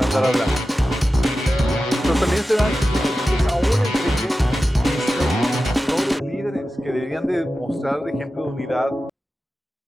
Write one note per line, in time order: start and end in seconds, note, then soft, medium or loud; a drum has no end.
0.01 0.09 B1 medium
0.01 snare medium
0.11 0.21 G#2 medium
0.11 ride medium
0.11 tambourine medium
0.24 0.45 B2 medium
0.24 0.30 B4 medium
0.24 tambourine soft
0.34 0.42 B4 medium
0.34 snare loud
0.34 ride medium
0.34 tambourine soft
0.46 0.54 B1 medium
0.46 0.53 D3 loud
0.46 snare medium
0.56 0.62 A2 medium
0.56 ride medium
0.56 tambourine medium
0.69 snare soft
0.69 tambourine soft
0.78 0.88 B1 loud
0.78 kick medium
0.78 ride medium
0.78 tambourine soft
0.91 0.96 A2 medium
0.91 snare soft
1.01 kick loud
1.01 ride medium
1.01 tambourine medium
1.13 1.21 B1 medium
1.13 kick medium
1.13 tambourine soft
1.23 1.33 B2 medium
1.23 snare loud
1.23 ride medium
1.23 tambourine soft
1.36 1.68 B2 medium
1.36 snare soft
1.46 1.92 C#5 medium
1.46 kick loud
1.46 ride medium
1.46 tambourine medium
1.59 1.70 D2 medium
1.59 kick loud
1.59 tambourine soft
1.69 1.99 B2 loud
1.69 1.81 B2 medium
1.69 tambourine soft
1.82 1.89 B2 loud
1.91 1.97 D3 medium
1.91 snare loud
1.91 ride medium
1.91 tambourine medium
2.04 2.21 B1 loud
2.04 2.09 B2 loud
2.04 snare loud
2.04 ride medium
2.04 tambourine soft
2.14 snare loud
2.14 open hi-hat medium
2.14 tambourine soft
2.27 2.34 D2 medium
2.27 snare soft
2.36 ride medium
2.36 tambourine medium
2.49 tambourine soft
2.59 2.69 B1 loud
2.59 2.93 B2 loud
2.59 kick loud
2.59 ride medium
2.59 tambourine soft
2.72 snare soft
2.82 kick medium
2.82 ride medium
2.82 tambourine medium
2.94 3.02 B1 medium
2.94 3.26 B2 medium
2.94 snare medium
2.94 tambourine soft
3.04 snare loud
3.04 ride medium
3.04 tambourine soft
3.17 snare soft
3.27 3.39 A2 medium
3.27 3.35 F#4 medium
3.27 kick medium
3.27 ride medium
3.27 tambourine medium
3.39 3.47 D2 medium
3.39 3.46 F#4 medium
3.39 kick loud
3.39 tambourine soft
3.49 3.60 B1 soft
3.49 ride medium
3.49 tambourine soft
3.62 3.70 B1 medium
3.62 snare medium
3.72 3.82 G#2 medium
3.72 ride medium
3.72 tambourine medium
3.85 4.06 B2 medium
3.85 tambourine soft
3.94 snare loud
3.94 ride medium
3.94 tambourine soft
4.07 4.15 B1 medium
4.07 4.15 D3 loud
4.07 snare soft
4.17 4.23 A2 medium
4.17 ride medium
4.17 tambourine medium
4.30 4.36 F#4 medium
4.30 snare soft
4.30 tambourine soft
4.40 4.49 B1 loud
4.40 4.48 F#4 medium
4.40 kick loud
4.40 ride medium
4.40 tambourine soft
4.52 4.57 A2 medium
4.52 snare soft
4.62 kick medium
4.62 ride medium
4.62 tambourine medium
4.75 4.83 B1 medium
4.75 kick medium
4.75 tambourine soft
4.85 4.94 B2 medium
4.85 5.30 B4 medium
4.85 snare loud
4.85 ride medium
4.85 tambourine soft
4.97 5.28 B2 medium
4.97 snare soft
5.07 snare loud
5.07 ride medium
5.07 tambourine medium
5.20 5.32 D2 medium
5.20 snare soft
5.20 tambourine soft
5.30 5.41 B2 medium
5.30 5.60 B2 medium
5.30 ride medium
5.30 tambourine soft
5.43 5.50 B2 loud
5.43 snare loud
5.43 ride medium
5.52 5.58 D3 medium
5.52 snare soft
5.52 tambourine medium
5.65 5.73 A1 medium
5.65 5.69 B2 loud
5.65 ride medium
5.65 tambourine soft
5.74 snare loud
5.74 ride medium
5.74 tambourine soft
5.88 snare loud
5.88 ride medium
5.97 snare medium
5.97 ride medium
5.97 tambourine medium
6.10 snare loud
6.10 ride medium
6.10 tambourine soft
6.20 6.54 C#3 medium
6.20 6.39 C#4 medium
6.20 6.39 E4 medium
6.20 6.39 G#4 medium
6.20 6.39 C#5 medium
6.20 ride medium
6.33 snare soft
6.43 ride medium
6.55 6.87 C#3 medium
6.55 6.66 C#4 medium
6.55 6.66 E4 medium
6.55 6.66 G#4 medium
6.55 6.66 C#5 medium
6.55 snare soft
6.65 clap loud
6.65 ride medium
6.78 snare soft
6.87 7.00 B2 medium
6.87 7.01 C#4 medium
6.87 7.01 E4 medium
6.87 6.96 F#4 medium
6.87 7.01 G#4 medium
6.87 7.01 C#5 medium
7.00 7.07 F#4 medium
7.10 7.24 C#4 medium
7.10 7.23 E4 medium
7.10 7.23 G#4 medium
7.10 7.23 C#5 medium
7.10 ride medium
7.24 snare medium
7.32 7.52 C#4 medium
7.32 7.52 E4 medium
7.32 7.52 G#4 medium
7.32 7.52 C#5 medium
7.32 ride medium
7.46 7.67 C#3 medium
7.46 7.52 B4 medium
7.55 7.64 B4 medium
7.55 clap medium
7.55 ride medium
7.68 7.75 E3 medium
7.68 7.79 C#4 medium
7.68 7.79 E4 medium
7.68 7.79 G#4 medium
7.68 7.79 C#5 medium
7.68 snare soft
7.78 7.84 B2 medium
7.78 ride medium
7.91 snare soft
8.01 8.20 C#4 medium
8.01 8.20 E4 medium
8.01 8.20 G#4 medium
8.01 8.20 C#5 medium
8.01 ride medium
8.13 8.18 B2 medium
8.13 snare soft
8.24 ride medium
8.36 8.46 C#4 medium
8.36 8.46 E4 medium
8.36 8.46 G#4 medium
8.36 8.46 C#5 medium
8.45 8.55 C#3 medium
8.45 clap loud
8.45 ride medium
8.59 8.90 C#3 medium
8.59 snare soft
8.69 8.81 C#4 medium
8.69 8.81 E4 medium
8.69 8.81 G#4 medium
8.69 8.81 C#5 medium
8.69 9.10 C#5 medium
8.69 ride medium
8.91 9.02 C#3 medium
8.91 9.04 C#4 medium
8.91 9.04 E4 medium
8.91 9.04 G#4 medium
8.91 9.04 C#5 medium
9.04 9.10 C#3 medium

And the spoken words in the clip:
a andar hablando. Pero también se dan conflictos, chicos, aún entre iglesias, ministerios, pastores, líderes, que deberían de mostrar ejemplo de unidad.